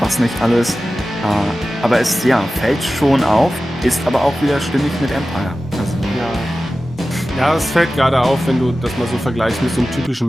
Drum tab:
CC |x-x-x-x-x-x-x-x-|x-x-x-x-x-x-----|----------------|----------------|
HH |----------------|----------------|o---o---o---o---|o---o---o---o---|
SD |----o-------o---|----o-------o-oo|----o-------o---|----o-------o---|
BD |o-o---o---o-----|o-o-----o-------|o-----o-o-----o-|o-------o-----o-|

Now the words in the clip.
was nicht alles. Äh, aber es ja fällt schon auf, ist aber auch wieder stimmig mit Empire. Also Ja. Ja, es fällt gerade auf, wenn du das mal so vergleichst mit so einem typischen